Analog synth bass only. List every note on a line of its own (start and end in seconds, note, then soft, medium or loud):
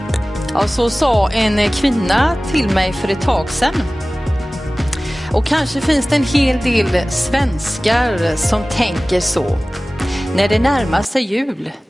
0.09 0.20 G#2 loud
0.22 0.33 G#1 medium
0.35 0.46 G#1 medium
0.48 0.59 D#2 medium
0.61 0.73 G#1 loud
0.74 0.85 G#1 medium
0.87 0.99 G#1 loud
1.00 1.12 G#1 medium
1.14 1.25 F#1 loud
1.26 1.38 F#1 medium
1.39 1.51 F#1 loud
1.52 1.64 F#1 medium
1.66 1.77 F#1 loud
1.79 1.90 F#1 medium
1.92 2.03 F#2 medium
2.05 2.16 F#1 medium
2.18 2.29 F#2 loud
2.31 2.42 F#1 medium
2.44 2.55 F#1 medium
2.57 2.68 C#2 medium
2.70 2.81 F#1 loud
2.83 2.94 F#1 medium
2.96 3.07 F#1 loud
3.09 3.20 F#1 medium
3.22 3.33 D#1 loud
3.35 3.46 D#1 medium
3.48 3.59 D#1 medium
3.61 3.73 D#1 medium
3.74 3.86 D#1 loud
3.87 3.99 D#1 medium
4.00 4.12 D#2 medium
4.13 4.25 D#1 medium
4.27 4.38 D#2 loud
4.40 4.51 D#1 medium
4.53 4.64 D#1 loud
4.66 4.77 A#1 medium
4.79 4.90 C#2 loud
4.92 5.03 D#1 medium
5.05 5.16 D#1 loud
5.18 5.29 D#1 medium
5.31 5.42 A#1 loud
5.44 5.55 A#1 medium
5.57 5.68 A#1 medium
5.70 5.81 A#1 medium
5.83 5.94 A#1 loud
5.96 6.07 A#1 medium
6.09 6.20 A#2 medium
6.22 6.33 A#1 medium
6.35 6.46 A#2 loud
6.48 6.59 A#1 medium
6.61 6.73 A#1 medium
6.74 6.86 F2 medium
6.87 6.99 A#1 loud
7.00 7.12 A#1 medium
7.13 7.25 A#1 loud
7.26 7.38 A#1 medium
7.40 7.51 G#1 loud
7.53 7.64 G#1 medium
7.66 7.77 G#1 medium
7.79 7.90 G#1 medium
7.92 8.03 G#1 loud
8.05 8.16 G#1 medium
8.18 8.29 G#2 medium
8.31 8.42 G#1 medium
8.44 8.55 G#2 loud
8.57 8.68 G#1 medium
8.70 8.81 G#1 loud
8.83 8.94 D#2 medium
8.96 9.07 G#1 loud
9.09 9.20 G#1 medium
9.22 9.33 G#1 loud
9.35 9.46 G#1 medium
9.48 9.59 F#1 loud
9.61 9.73 F#1 medium
9.74 9.86 F#1 medium
9.87 9.99 F#1 medium
10.01 10.12 F#1 loud
10.14 10.25 F#1 medium
10.27 10.38 F#2 loud
10.40 10.51 F#1 medium
10.53 10.64 F#2 loud
10.66 10.77 F#1 medium
10.79 10.90 F#1 loud
10.92 11.03 C#2 medium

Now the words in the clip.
Ja, så sa en kvinna till mig för ett tag sedan. Och kanske finns det en hel del svenskar som tänker så. När det närmar sig jul